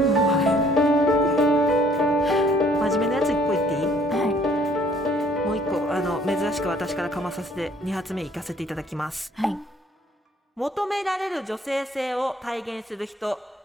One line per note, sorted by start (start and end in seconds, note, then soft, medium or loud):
0.00 0.79 C#4 loud
0.00 0.79 A4 medium
0.00 0.79 B4 medium
0.15 0.45 A5 medium
0.46 0.75 E5 medium
0.76 1.06 D4 loud
1.07 1.36 A4 medium
1.38 1.55 D4 loud
1.68 1.98 B4 medium
1.99 2.28 D4 medium
2.30 2.59 G4 medium
2.60 2.89 D4 medium
2.91 3.20 A4 medium
3.21 3.39 D4 loud
3.52 3.81 B4 medium
3.83 4.12 D4 medium
4.13 4.42 G4 medium
4.44 4.73 D4 medium
4.75 5.04 A4 medium
5.05 5.23 D4 loud
5.36 5.65 B4 medium
5.66 5.96 D4 medium
5.97 6.26 F#4 medium
6.28 6.57 D4 loud
6.58 6.87 A4 medium
6.89 7.06 D4 loud
7.20 7.49 D5 medium
7.50 7.79 D4 medium
7.81 8.10 F#4 medium
8.11 8.40 E4 loud
8.42 8.71 B4 medium
8.72 8.90 E4 loud
9.03 9.32 E5 medium
9.34 9.63 E4 medium
9.64 9.93 B4 medium
9.95 10.24 E4 medium
10.25 10.43 D6 loud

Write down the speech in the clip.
はい。真面目なやつ一個言っていい？はい もう一個あの珍しく私からかまさせて2発目いかせていただきます。はい。求められる女性性を体現する人